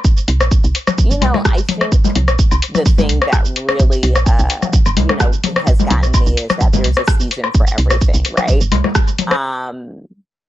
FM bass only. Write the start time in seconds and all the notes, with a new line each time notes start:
0.28 C2
0.40 A#1
0.64 C2
1.11 G1
1.22 C2
2.15 C2
2.28 A#1
2.51 C2
2.98 G1
3.09 C2
4.03 C2
4.15 A#1
4.39 C2
4.86 G1
4.97 C2
5.90 C2
6.03 A#1
6.26 C2
6.73 G1
6.84 C2
7.78 C2
7.90 A#1
8.14 C2
8.61 G1
8.72 C2